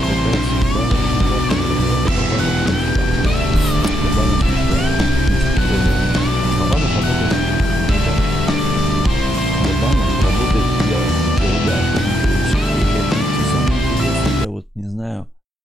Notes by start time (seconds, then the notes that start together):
Already playing: C3 G3 C4 E4
0.03 A1 C5, open hi-hat
0.32 A#1, snare, open hi-hat
0.62 D5, kick, open hi-hat
0.90 B1 B2 F#3 B3 D4, kick, open hi-hat
1.20 B1, kick, open hi-hat
1.49 B1 D5, snare, open hi-hat
1.78 B1, open hi-hat
2.06 E1 E3 G3 B3 E4 E5, kick, crash
2.37 E1 F#5, open hi-hat
2.65 E1 F#5, snare, open hi-hat
2.78 G5
2.95 E1, kick, open hi-hat
3.12 snare
3.23 D2 D3 G3 A3 D4 E5, kick, open hi-hat
3.54 D2, kick, open hi-hat
3.72 D5
3.83 D2 D5, snare, open hi-hat
4.12 B1, open hi-hat
4.39 C2 C3 G3 C4 E4 E5, kick, open hi-hat
4.70 A1 G5, open hi-hat
4.98 C2, snare, open hi-hat
5.27 kick, open hi-hat
5.44 snare
5.54 B1 B2 F#3 B3 D4 F#5, kick, open hi-hat
5.86 B1, kick, open hi-hat
6.14 B1 D5, snare, open hi-hat
6.44 B1, open hi-hat
6.72 E1 E3 G3 B3 E4 E5, kick, crash
7.01 E1 F#5, open hi-hat
7.30 E1 G5, snare, open hi-hat
7.59 E1, kick, open hi-hat
7.88 D2 D3 G3 A3 D4 E5, kick, open hi-hat
8.18 D2, kick, open hi-hat
8.47 D2 D5, snare, open hi-hat
8.76 D2, open hi-hat
9.04 C2 C3 G3 C4 E4 C5, kick, open hi-hat
9.33 A1, open hi-hat
9.38 C5
9.62 C2, snare, open hi-hat
9.92 kick, open hi-hat
10.08 snare
10.20 B1 B2 F#3 B3 D4 D5, kick, open hi-hat
10.51 B1, kick
10.79 B1 D5, snare, open hi-hat
11.08 D#2, open hi-hat
11.36 E1 E3 G3 B3 E4 E5, kick, crash
11.65 E1 F#5, open hi-hat
11.95 E1 G5, snare, open hi-hat
12.24 E1, kick, open hi-hat
12.51 D2 D3 G3 A3 D4 E5, kick, open hi-hat
12.82 D2, kick, open hi-hat
13.09 D2 D5, snare, open hi-hat
13.38 D2, open hi-hat
13.66 C2 C3 G3 C4 E4, kick, open hi-hat
13.71 C5
13.95 A1, open hi-hat
14.00 E5
14.24 C2, snare, open hi-hat